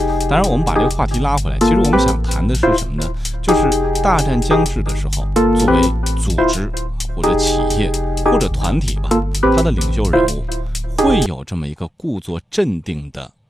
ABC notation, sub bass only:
X:1
M:4/4
L:1/8
Q:"Swing 16ths" 1/4=128
K:Dmix
V:1 name="Sub bass" clef=bass
=F,,,4 G,,,4 | A,,,3 D,,,4 =F,,,- | =F,,,4 G,,,4 | A,,,3 D,,,4 =F,,,- |
=F,,,4 G,,,4 | A,,,3 D,,,4 =F,,, |]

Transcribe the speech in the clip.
当然，我们把这个话题拉回来，其实我们想谈的是什么呢？就是大战将至的时候，作为组织啊或者企业或者团体吧，他的领袖人物会有这么一个故作镇定的